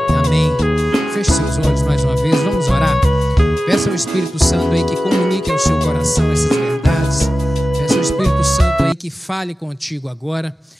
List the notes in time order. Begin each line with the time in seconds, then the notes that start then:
Already playing: C#4 E4 F#4 G#4 C#5
0.08 D#2, closed hi-hat, shaker
0.24 B4, closed hi-hat, shaker
0.42 shaker
0.59 D#2 G#4, closed hi-hat
0.78 closed hi-hat, shaker
0.92 C#4 F#4 G#4, snare, closed hi-hat, shaker
1.12 closed hi-hat, shaker
1.27 C#2 C#3 B3 C#4 E4 G#4 B4, kick, open hi-hat, shaker
1.47 closed hi-hat, shaker
1.63 C#2, closed hi-hat, shaker
1.67 B4
1.82 shaker
1.98 closed hi-hat
2.16 closed hi-hat, shaker
2.32 B3 E4 G#4, snare, closed hi-hat, shaker
2.51 muted fingered electric bass stroke, closed hi-hat, shaker
2.67 B1 C#5, closed hi-hat, shaker
2.87 closed hi-hat, shaker
3.02 C#2 B4, kick, closed hi-hat, shaker
3.21 closed hi-hat, shaker
3.37 D#2 G#4, kick, closed hi-hat
3.57 closed hi-hat, shaker
3.71 B3 E4 G#4, snare, closed hi-hat, shaker
3.91 shaker
4.06 B3 E4 G#4, open hi-hat, shaker
4.25 closed hi-hat, shaker
4.41 E2 C#4 E4 F#4 G#4 B4, kick, closed hi-hat, shaker
4.61 snare, shaker
4.77 closed hi-hat
4.95 closed hi-hat, shaker
5.10 C#4 F#4 G#4, snare, closed hi-hat, shaker
5.30 closed hi-hat, shaker
5.45 muted fingered electric bass stroke, closed hi-hat, shaker
5.49 C#5
5.65 D#2, closed hi-hat, shaker
5.81 B4, closed hi-hat, shaker
6.01 shaker
6.16 D#2 G#4, closed hi-hat
6.35 closed hi-hat, shaker
6.50 C#4 F#4 G#4, snare, closed hi-hat, shaker
6.69 shaker
6.83 C#2 C#3 B3 C#4 E4 G#4, kick, open hi-hat, shaker
6.87 B4
7.04 closed hi-hat, shaker
7.20 C#2 B4, closed hi-hat, shaker
7.39 closed hi-hat, shaker
7.56 closed hi-hat, shaker
7.74 closed hi-hat, shaker
7.89 B3 E4 G#4, snare, closed hi-hat, shaker
8.09 muted fingered electric bass stroke, closed hi-hat, shaker
8.20 D#5
8.24 C#2 C#5, closed hi-hat, shaker
8.44 closed hi-hat, shaker
8.60 E5, kick, closed hi-hat, shaker
8.78 C#3, closed hi-hat, shaker